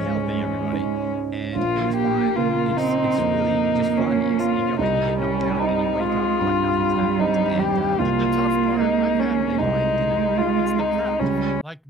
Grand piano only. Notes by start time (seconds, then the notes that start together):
Already playing: C#2 G#2 C#4 D#4 C#5
0.73 C#4 D#4 C#5
1.55 A#1
2.37 C#3 F4 A#4
3.18 F2
3.99 C#4 F4 C#5
4.79 C2
5.62 C4 D#4 D#5
6.40 G2
7.20 C4 D#4 D#5
7.99 C2
8.81 G#3 D#4 D#5
9.60 C2
10.39 G#3 D#4 D#5
11.20 C#2